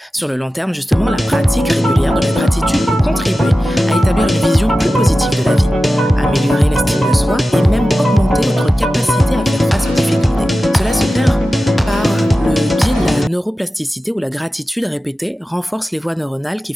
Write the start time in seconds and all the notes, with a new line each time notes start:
0.91 A1 E3 F#3 B3 C#4, kick
1.06 A3
1.18 A2, open hi-hat
1.31 A2 E3 F#3 B3 C#4
1.44 A1, kick
1.58 E3
1.69 A2 E3 F#3 B3 E4, open hi-hat
1.84 A4
1.96 A1, kick
2.09 E3 F#3 A3 B3 C#4
2.22 A2, open hi-hat
2.35 E3 F#3 B3 C#4, muted slap bass stroke
2.48 A1, kick
2.61 E3 F#3 B3 C#4 A4
2.74 A2, open hi-hat
2.87 A2 A4
2.99 A1 E3 F#3 B3 C#4, kick
3.13 A3
3.25 A2, open hi-hat
3.39 A2 E3 F#3 B3 C#4
3.51 A1, kick
3.65 E3
3.76 A2 E3 F#3 B3 E4, open hi-hat
3.91 A4
4.03 A1, kick
4.16 E3 F#3 A3 B3 C#4
4.29 A2, open hi-hat
4.42 E3 F#3 B3 C#4, muted slap bass stroke
4.54 A1, kick
4.68 D3 F#3 A3 C#4 A4
4.80 B2, open hi-hat
4.94 B2 B4
5.06 B1 D3 F#3 A3 C#4, kick
5.20 B3
5.32 B2, open hi-hat
5.46 B2 D3 F#3 A3 D4 C#5
5.58 B1, kick
5.72 F#3
5.84 B2 D3 F#3 A3 D4, open hi-hat
5.98 B4
6.10 B1, kick
6.23 D3 F#3 A3 B3 C#4
6.36 B2, open hi-hat
6.49 D3 F#3 A3 C#4 D4, muted slap bass stroke
6.61 B1, kick
6.75 D3 F#3 A3 B4 C#5
6.87 B2, open hi-hat
7.01 B2 B4
7.13 B1 D3 F#3 A3 C#4, kick
7.27 B3
7.39 B2, open hi-hat
7.52 B2 D3 F#3 A3 D4 C#5
7.65 B1, kick
7.79 F#3
7.90 B2 D3 F#3 A3 D4, open hi-hat
8.04 B4
8.17 B1, kick
8.30 D3 F#3 A3 B3 C#4
8.43 B2, open hi-hat
8.56 D4
8.68 B1, kick
8.81 D3 F#3 A3 D4 B4
8.94 B2, open hi-hat
9.08 B2 B4
9.19 A1 E3 F#3 A3 B3 C#4, kick, closed hi-hat
9.34 A3
9.46 A2 C#4, open hi-hat
9.59 A2 E3 F#3 B3 C#4 E4, closed hi-hat
9.72 A1 A3, kick, clap, closed hi-hat
9.86 B3, closed hi-hat
9.97 A2 E3 F#3 B3 C#4 E4, open hi-hat
10.11 E4, closed hi-hat
10.24 A1 A3, kick, closed hi-hat
10.37 E3 F#3 A3 B3 C#4
10.49 A2 C#4, open hi-hat
10.63 E3 F#3 B3 C#4 E4, muted slap bass stroke, closed hi-hat
10.75 A1 A3, kick, clap, closed hi-hat
10.88 E3 F#3 B3 C#4
11.01 A2 C#4, open hi-hat
11.15 A2 E4, closed hi-hat
11.26 A1 E3 F#3 A3 B3 C#4, kick, closed hi-hat
11.41 A3
11.53 A2 C#4, open hi-hat
11.66 A2 E3 F#3 B3 C#4 E4, closed hi-hat
11.79 A1 A3, kick, clap, closed hi-hat
11.93 B3, closed hi-hat
12.04 A2 E3 F#3 B3 C#4 E4, open hi-hat
12.19 E4, closed hi-hat
12.30 A1 A3, kick, closed hi-hat
12.43 E3 F#3 A3 B3 C#4
12.56 A2 C#4, open hi-hat
12.69 E3 F#3 B3 C#4 E4, muted slap bass stroke, closed hi-hat
12.82 A1 A3, kick, clap, closed hi-hat
12.96 D3 F#3 A3 B3 C#4
13.08 B2 D4, open hi-hat
13.22 B2 F#4, closed hi-hat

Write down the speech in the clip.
Sur le long terme, justement, la pratique régulière de la gratitude peut contribuer à établir une vision plus positive de la vie, améliorer l'estime de soi et même augmenter notre capacité à faire face aux difficultés. Cela se perd par le biais de la neuroplasticité où la gratitude répétée renforce les voies neuronales qui